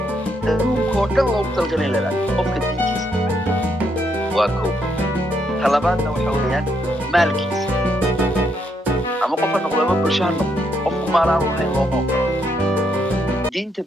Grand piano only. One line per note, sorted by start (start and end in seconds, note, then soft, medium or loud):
0.08 0.36 A3 medium
0.08 0.36 A4 medium
0.08 0.36 C5 medium
0.43 0.70 A3 medium
0.43 0.70 A4 medium
0.43 0.71 C5 medium
0.76 1.04 A3 medium
0.76 1.04 A4 medium
0.76 1.04 C5 medium
1.10 1.24 G3 loud
1.10 1.24 G4 medium
1.10 1.24 G5 medium
1.28 1.41 G3 medium
1.28 1.41 G4 medium
1.28 1.41 G5 medium
1.44 1.71 B2 medium
1.44 1.72 B4 medium
1.44 1.72 C5 medium
1.77 2.05 B2 medium
1.77 2.05 B4 medium
1.77 2.05 D5 medium
2.11 2.25 G3 loud
2.11 2.25 G4 medium
2.11 2.25 G5 medium
2.28 2.42 B3 medium
2.28 2.42 B4 medium
2.28 2.42 C5 medium
2.46 2.73 F#3 medium
2.46 2.73 F#4 medium
2.46 2.73 F#5 medium
2.79 3.07 A3 medium
2.79 3.07 A4 medium
2.79 3.07 B4 medium
3.13 3.41 A3 medium
3.13 3.41 A4 medium
3.13 3.41 B4 medium
3.46 3.74 A3 medium
3.46 3.74 A4 medium
3.46 3.74 B4 medium
3.80 3.94 E3 medium
3.80 3.94 E4 medium
3.80 3.94 E5 medium
3.97 4.11 E3 medium
3.97 4.11 E4 medium
3.97 4.11 E5 medium
4.13 4.41 G3 medium
4.13 4.41 G4 medium
4.13 4.41 B4 medium
4.48 4.76 G3 medium
4.48 4.76 G4 medium
4.48 4.76 B4 medium
4.81 4.95 E3 loud
4.81 4.95 E4 medium
4.81 4.96 E5 medium
4.98 5.12 G3 medium
4.98 5.12 G4 medium
4.98 5.13 B4 medium
5.15 5.43 F#3 medium
5.15 5.43 F#4 medium
5.15 5.43 F#5 medium
5.49 5.76 A3 medium
5.49 5.77 A4 medium
5.49 5.77 C5 medium
5.82 6.10 A3 medium
5.82 6.10 A4 medium
5.82 6.11 C5 medium
6.16 6.44 A3 medium
6.16 6.44 A4 medium
6.16 6.44 C5 medium
6.50 6.64 G3 medium
6.50 6.64 G4 medium
6.50 6.64 G5 medium
6.66 6.80 G3 medium
6.66 6.80 G4 medium
6.66 6.81 G5 medium
6.83 7.11 B2 medium
6.83 7.11 B4 medium
6.83 7.12 C5 medium
7.17 7.45 B2 medium
7.17 7.45 B4 medium
7.17 7.46 D5 medium
7.51 7.65 G3 loud
7.51 7.65 G4 loud
7.51 7.66 G5 medium
7.68 7.82 B3 medium
7.68 7.82 B4 medium
7.68 7.82 C5 medium
7.85 7.99 F#3 medium
7.85 7.99 F#4 loud
7.85 7.99 F#5 medium
8.02 8.13 F#4 loud
8.02 8.13 A4 medium
8.02 8.13 B4 medium
8.19 8.30 F#4 loud
8.19 8.30 A4 loud
8.19 8.30 B4 loud
8.36 8.47 F#4 loud
8.36 8.47 A4 loud
8.36 8.47 B4 loud
8.86 8.98 F#4 loud
8.86 8.97 A4 loud
8.86 8.97 B4 loud
9.37 9.51 E3 medium
9.37 9.51 E4 medium
9.37 9.52 E5 medium
9.54 9.82 G3 medium
9.54 9.82 G4 medium
9.54 9.83 B4 medium
9.89 10.17 G3 medium
9.89 10.17 G4 medium
9.89 10.17 B4 medium
10.22 10.36 E3 loud
10.22 10.36 E4 medium
10.22 10.37 E5 loud
10.40 10.53 G3 medium
10.40 10.54 G4 medium
10.40 10.54 B4 medium
10.56 10.84 D3 medium
10.56 10.84 D4 medium
10.56 10.84 D5 medium
10.91 11.18 F#3 medium
10.91 11.18 F#4 medium
10.91 11.19 A4 medium
11.24 11.52 F#3 medium
11.24 11.52 F#4 medium
11.24 11.52 A4 medium
11.58 11.86 F#3 medium
11.58 11.86 F#4 medium
11.58 11.86 A4 medium
11.92 12.06 C3 medium
11.92 12.06 C4 loud
11.92 12.06 C5 medium
12.09 12.23 C3 medium
12.09 12.23 C4 medium
12.09 12.23 C5 medium
12.26 12.54 E3 medium
12.26 12.54 E4 medium
12.26 12.54 G4 medium
12.60 12.87 E3 medium
12.60 12.87 E4 medium
12.60 12.88 G4 medium
12.94 13.08 C3 loud
12.94 13.08 C4 medium
12.94 13.08 C5 medium
13.11 13.25 E3 medium
13.11 13.25 E4 medium
13.11 13.25 G4 medium
13.28 13.49 B2 medium
13.28 13.49 B3 medium
13.28 13.49 B4 medium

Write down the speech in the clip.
adduunkao dhan loogu talagala in la ilaaliyo qofka diintiisa waa kow. Talabaadna waxa weeyaan maalkiisa. Ama qof ha noqdo ama bulsho ha noqdo qofku maal aanu lahayn looma ogola. Diinta